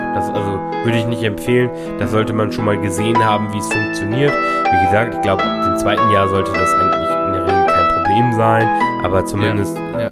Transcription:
Already playing: steel-string acoustic guitar E2 B2 E3 G#3 G#4, mandolin G#5
0.35 steel-string acoustic guitar E3
0.72 steel-string acoustic guitar G#4
0.90 steel-string acoustic guitar E2
1.46 steel-string acoustic guitar E3
1.85 steel-string acoustic guitar G#3
2.02 steel-string acoustic guitar B2
2.58 steel-string acoustic guitar E3
2.98 steel-string acoustic guitar G#4
3.15 steel-string acoustic guitar A2, mandolin B5
3.71 steel-string acoustic guitar E3, mandolin A5
4.11 steel-string acoustic guitar G3
4.28 steel-string acoustic guitar E2, mandolin E5
4.65 mandolin G5
4.84 steel-string acoustic guitar E3
5.24 steel-string acoustic guitar G4
5.39 mandolin E5
5.43 steel-string acoustic guitar A2
5.97 steel-string acoustic guitar E3, mandolin C#5
6.35 steel-string acoustic guitar G3
6.53 steel-string acoustic guitar E2, mandolin E5
6.92 mandolin E5
7.09 steel-string acoustic guitar E3
7.47 steel-string acoustic guitar G4, mandolin G5
7.66 steel-string acoustic guitar E2, mandolin E5
8.05 mandolin G#5
8.23 steel-string acoustic guitar E3
8.60 steel-string acoustic guitar G#3, mandolin G#5
8.80 steel-string acoustic guitar B2, mandolin B5
9.38 steel-string acoustic guitar E3
9.76 steel-string acoustic guitar G#4
9.93 steel-string acoustic guitar E2

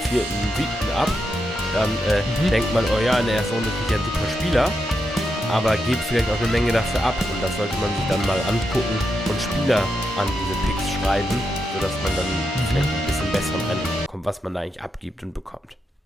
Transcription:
Already playing: lead electric guitar F5
0.05 fingered electric bass A#1, distorted electric guitar A#2 F3 A#3, kick, crash
0.31 fingered electric bass A#1, ride
0.44 kick
0.56 fingered electric bass A#1, distorted electric guitar A#2 F3 A#3, lead electric guitar F5, ride
0.81 fingered electric bass A#1, distorted electric guitar A#2 F3 A#3, lead electric guitar D5, kick, ride
1.05 fingered electric bass A#1, distorted electric guitar A#2 F3 A#3, lead electric guitar A#4, snare, ride
1.33 fingered electric bass F2, ride
1.56 fingered electric bass F#1, distorted electric guitar A#2 F3 A#3, lead electric guitar A#4, ride
1.82 distorted electric guitar A#2 F3 A#3, lead electric guitar D5, ride
2.09 fingered electric bass G1, distorted electric guitar G2 D3 G3, kick, ride
2.35 fingered electric bass G1, ride
2.48 kick
2.60 fingered electric bass G1, distorted electric guitar G2 D3 G3, lead electric guitar D5, ride
2.87 distorted electric guitar G2 D3 G3, lead electric guitar C5, kick, ride
3.12 fingered electric bass G1, distorted electric guitar G2 D3 G3, lead electric guitar B4, snare, ride
3.38 ride
3.63 fingered electric bass G1, distorted electric guitar G2 D3 G3, lead electric guitar B4, ride
3.89 fingered electric bass D#2, distorted electric guitar D#3 A#3 D#4, lead electric guitar D#5, kick, snare, ride
4.14 fingered electric bass D#2, distorted electric guitar D#3 A#3 D#4, lead electric guitar D#5, ride
4.40 fingered electric bass D#2, ride
4.53 kick
4.65 fingered electric bass D#2, distorted electric guitar D#3 A#3 D#4, ride
4.90 fingered electric bass D#2, distorted electric guitar D#3 A#3 D#4, lead electric guitar D5, kick, ride
5.15 fingered electric bass D#2, distorted electric guitar D#3 A#3 D#4, lead electric guitar D#5, snare, ride
5.42 fingered electric bass A#2, ride
5.67 fingered electric bass E2, distorted electric guitar D#3 A#3 D#4, lead electric guitar D#5, ride
5.93 distorted electric guitar D#3 A#3 D#4, lead electric guitar F5, ride
6.19 fingered electric bass F1, distorted electric guitar F2 C3 F3, kick, ride
6.44 fingered electric bass F1, lead electric guitar F5, ride
6.57 kick
6.69 fingered electric bass F1, distorted electric guitar F2 C3 F3, ride
6.95 distorted electric guitar F2 C3 F3, kick, ride
7.20 fingered electric bass F1, distorted electric guitar F2 C3 F3, lead electric guitar F5, snare, ride
7.47 ride
7.71 fingered electric bass F1, distorted electric guitar F2 C3 F3, lead electric guitar G5, ride
7.98 fingered electric bass F1, distorted electric guitar F2 C3 F3, high tom
8.11 snare
8.20 fingered electric bass A#1, distorted electric guitar A#2 F3 A#3, lead electric guitar F5, kick, crash
8.49 fingered electric bass A#1, ride
8.62 kick
8.73 fingered electric bass A#1, distorted electric guitar A#2 F3 A#3, lead electric guitar D5, ride
8.99 fingered electric bass A#1, distorted electric guitar A#2 F3 A#3, lead electric guitar D5, kick, ride
9.26 fingered electric bass A#1, distorted electric guitar A#2 F3 A#3, snare, ride
9.50 fingered electric bass F2, lead electric guitar D5, ride
9.76 fingered electric bass A#1, distorted electric guitar A#2 F3 A#3, lead electric guitar C6, ride
10.02 distorted electric guitar A#2 F3 A#3, ride
10.27 fingered electric bass G1, distorted electric guitar G2 D3 G3, lead electric guitar B5, kick, ride
10.54 fingered electric bass G1, ride
10.67 kick
10.78 fingered electric bass G1, distorted electric guitar G2 D3 G3, lead electric guitar G5, ride
11.04 distorted electric guitar G2 D3 G3, lead electric guitar G5, kick, ride
11.30 fingered electric bass G1, distorted electric guitar G2 D3 G3, snare, ride
11.56 ride
11.80 fingered electric bass D2, distorted electric guitar G2 D3 G3, lead electric guitar D5, ride
12.06 fingered electric bass D#2, distorted electric guitar D#3 A#3 D#4, lead electric guitar F5, kick, crash
12.31 fingered electric bass D#2, distorted electric guitar D#3 A#3 D#4
12.57 fingered electric bass D#2, ride
12.71 kick
12.82 fingered electric bass D#2, distorted electric guitar D#3 A#3 D#4, lead electric guitar F5, ride
13.08 fingered electric bass D#2, distorted electric guitar D#3 A#3 D#4, kick, ride
13.21 lead electric guitar D#5
13.33 fingered electric bass D#2, distorted electric guitar D#3 A#3 D#4, lead electric guitar D#5, snare, ride
13.59 fingered electric bass A#2, ride
13.84 fingered electric bass E2, distorted electric guitar D#3 A#3 D#4, lead electric guitar D5, ride

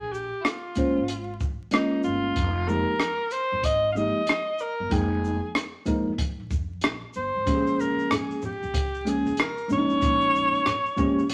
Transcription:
Already playing: upright bass A#1, alto saxophone G#4
0.12 alto saxophone G4, shaker
0.41 alto saxophone E4 F4, cross-stick
0.46 closed hi-hat
0.76 tine electric piano G#3 A#3 C#4 F4 C5, kick, closed hi-hat, shaker
0.97 upright bass G#1
1.08 closed hi-hat
1.40 kick, shaker
1.71 tine electric piano G#3 A#3 C#4 F4 A#4, alto saxophone D#4, cross-stick, closed hi-hat
2.03 upright bass G1, alto saxophone F4, shaker
2.36 upright bass F1, kick, closed hi-hat
2.67 tine electric piano F3 G#3 A#3 D#4 G4, alto saxophone A#4, shaker
3.00 cross-stick, closed hi-hat
3.31 alto saxophone C5, closed hi-hat, shaker
3.52 upright bass G#1
3.63 alto saxophone D#5, kick, closed hi-hat
3.92 tine electric piano F3 G#3 A#3, alto saxophone D#5 F5, shaker
3.97 tine electric piano D#4 G4
4.27 cross-stick, closed hi-hat
4.59 alto saxophone A#4, shaker
4.80 upright bass G1
4.90 upright bass F1, tine electric piano F3 G#3 A#3 D#4 G5, alto saxophone G#4, kick, closed hi-hat
5.25 shaker
5.55 cross-stick, closed hi-hat
5.85 tine electric piano F3 G#3 A#3 D#4 A#4, kick, closed hi-hat, shaker
6.07 upright bass G1
6.18 kick, closed hi-hat
6.40 upright bass A#1
6.51 upright bass F2, kick, shaker
6.81 upright bass A#1, cross-stick, closed hi-hat
7.13 upright bass G1, alto saxophone C5, shaker
7.36 upright bass G#1
7.46 upright bass A#1, tine electric piano F3 G#3 A#3 C#4 G4, kick, closed hi-hat, maracas
7.54 tine electric piano G#4
7.67 maracas
7.79 alto saxophone A#4, high conga, maracas, shaker
7.99 maracas
8.11 alto saxophone G#4, cross-stick, closed hi-hat, low conga, maracas
8.31 maracas
8.42 alto saxophone G4, low conga, shaker, maracas
8.63 upright bass C#2, maracas
8.74 kick, closed hi-hat, high conga, maracas
8.94 maracas
9.05 tine electric piano F3 G#3 A#3 C#4 G#4, closed hi-hat, shaker, maracas
9.10 alto saxophone G#4
9.26 high conga, maracas
9.37 alto saxophone A#4, cross-stick, closed hi-hat, maracas
9.57 maracas
9.68 tine electric piano F3 G#3 A#3 C#4 D4, low conga, shaker, maracas
9.73 alto saxophone C#5
9.78 tine electric piano D#4
9.90 upright bass G#1, maracas
10.02 upright bass A#1, kick, closed hi-hat, maracas
10.21 maracas
10.35 high conga, maracas, shaker
10.54 maracas
10.66 cross-stick, closed hi-hat, low conga, maracas
10.86 maracas
10.97 tine electric piano F3 G#3 A#3 C#4 G4, kick, low conga, maracas, shaker
11.18 upright bass G#1, maracas
11.29 closed hi-hat, high conga, maracas

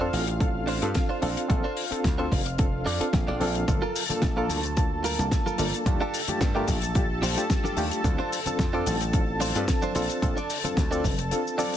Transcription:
Already playing: analog synth pad F4 F5
0.00 reed electric piano C4 D4 F4 A4, clean electric guitar D4 F4 C5
0.13 slap bass A1, open hi-hat
0.28 muted clean electric guitar stroke, closed hi-hat
0.40 reed electric piano C4 D4 F4 A4, kick, closed hi-hat
0.67 clean electric guitar D4 F4 C5, open hi-hat
0.82 slap bass G2, reed electric piano C4 D4 F4 A4, closed hi-hat
0.94 kick, snare, closed hi-hat
1.09 clean electric guitar D4 F4 C5
1.22 slap bass A#1, reed electric piano C4 D4 F4 A4, clean electric guitar D4 A4 C5, open hi-hat
1.37 closed hi-hat
1.49 slap bass A#1, reed electric piano C4 D4 F4 A4, kick, closed hi-hat
1.64 clean electric guitar D4 A4 C5
1.77 open hi-hat
1.91 reed electric piano C4 D4 F4 A4, muted slap bass stroke, closed hi-hat
2.04 slap bass D2, muted clean electric guitar stroke, kick, snare, closed hi-hat
2.18 reed electric piano C4 D4 F4 A4, clean electric guitar D4 A4 C5
2.32 slap bass F1, kick, open hi-hat
2.46 muted clean electric guitar stroke, closed hi-hat
2.58 reed electric piano C4 D4 F4 A4, kick, closed hi-hat
2.86 slap bass F2, clean electric guitar D4 A4 D5, open hi-hat
3.00 reed electric piano C4 D4 F4 A4, muted slap bass stroke, closed hi-hat
3.13 slap bass A#1, kick, snare, closed hi-hat
3.27 slap bass A#1, clean electric guitar D4 A4 D5
3.40 slap bass A#1, reed electric piano C4 D4 F4 A4, open hi-hat
3.55 closed hi-hat
3.68 slap bass G1, reed electric piano A#3 D4 F4 A4, analog synth pad A4 A5, kick, closed hi-hat, high conga, low conga, cabasa
3.82 clean electric guitar F4 A4 A#4
3.95 open hi-hat, cabasa
4.09 reed electric piano A#3 D4 F4 A4, muted slap bass stroke, closed hi-hat, high conga, low conga, cabasa
4.22 slap bass A#1, muted clean electric guitar stroke, kick, snare, closed hi-hat, cabasa
4.36 reed electric piano A#3 D4 F4 A4, clean electric guitar F4 A4 A#4
4.48 slap bass D2, open hi-hat, high conga, cabasa
4.63 muted clean electric guitar stroke, closed hi-hat, cabasa
4.77 reed electric piano A#3 D4 F4 A5, kick, closed hi-hat, cabasa
5.04 clean electric guitar F4 A4 A#4, open hi-hat, high conga, cabasa
5.19 slap bass C2, reed electric piano A#3 D4 F4 A5, closed hi-hat, cabasa
5.31 kick, snare, closed hi-hat, cabasa
5.46 clean electric guitar F4 A4 A#4, high conga, cabasa
5.58 slap bass G1, reed electric piano A#3 D4 F4 A4, open hi-hat, cabasa
5.74 closed hi-hat, cabasa
5.85 slap bass D#2, reed electric piano A3 D4 F4 G4, kick, closed hi-hat, high conga, low conga, cabasa
6.00 clean electric guitar D4 F4 G4 A4
6.14 open hi-hat, cabasa
6.28 reed electric piano A3 D4 F4 G4, muted slap bass stroke, closed hi-hat, high conga, low conga, cabasa
6.40 slap bass G2, muted clean electric guitar stroke, kick, snare, closed hi-hat, cabasa
6.55 reed electric piano A3 D4 F4 G4, clean electric guitar D4 F4 G4 A#4
6.68 slap bass A#1, kick, open hi-hat, high conga, cabasa
6.82 muted clean electric guitar stroke, closed hi-hat, cabasa
6.95 reed electric piano D4 F4 G4, kick, closed hi-hat, cabasa
7.22 slap bass A#1, clean electric guitar D4 F4 G4 C5, open hi-hat, high conga, cabasa
7.37 reed electric piano A3 D4 F4 G4, closed hi-hat, cabasa
7.50 kick, snare, closed hi-hat, cabasa
7.64 clean electric guitar D4 F4 G4 A4, high conga, cabasa
7.77 slap bass D#2, reed electric piano A3 D4 F4 G4, open hi-hat, cabasa
7.91 closed hi-hat, cabasa
8.04 slap bass D2, reed electric piano C4 D4 F4 A4, kick, closed hi-hat, high conga, low conga, cabasa
8.18 clean electric guitar D4 F4 C5
8.32 open hi-hat, cabasa
8.46 reed electric piano C4 D4 F4 A4, muted slap bass stroke, closed hi-hat, high conga, low conga, cabasa
8.59 slap bass F2, muted clean electric guitar stroke, kick, snare, closed hi-hat, cabasa
8.73 reed electric piano C4 D4 F4 A4, clean electric guitar D4 F4 D5
8.86 slap bass A1, open hi-hat, high conga, cabasa
9.00 muted clean electric guitar stroke, closed hi-hat, cabasa
9.13 reed electric piano C4 D4 F4 A4, kick, closed hi-hat, cabasa
9.40 clean electric guitar D4 F4 C5, open hi-hat, high conga, cabasa
9.55 slap bass G2, reed electric piano C4 D4 F4 A4, closed hi-hat, cabasa
9.68 kick, snare, closed hi-hat, cabasa
9.82 clean electric guitar D4 F4 C5, high conga, cabasa
9.95 slap bass A#1, reed electric piano C4 D4 F4 A4, clean electric guitar D4 A4 C5, open hi-hat, cabasa
10.10 closed hi-hat, cabasa
10.22 slap bass A#1, reed electric piano C4 D4 F4 A4, kick, closed hi-hat, high conga, low conga, cabasa
10.37 clean electric guitar D4 A4 D5, cabasa
10.50 open hi-hat, cabasa
10.64 reed electric piano C4 D4 F4 A4, muted slap bass stroke, closed hi-hat, high conga, low conga, cabasa
10.76 slap bass D2, muted clean electric guitar stroke, kick, snare, closed hi-hat, cabasa
10.91 reed electric piano C4 D4 F4 A4, clean electric guitar D4 A4 D5, cabasa
11.04 slap bass F1, kick, open hi-hat, high conga, cabasa
11.18 muted clean electric guitar stroke, closed hi-hat, cabasa
11.31 reed electric piano C4 D4 F4 A4, closed hi-hat, cabasa
11.47 cabasa
11.58 reed electric piano C4 D4 F4 A4, clean electric guitar D4 A4 D5, open hi-hat, high conga, cabasa
11.74 closed hi-hat

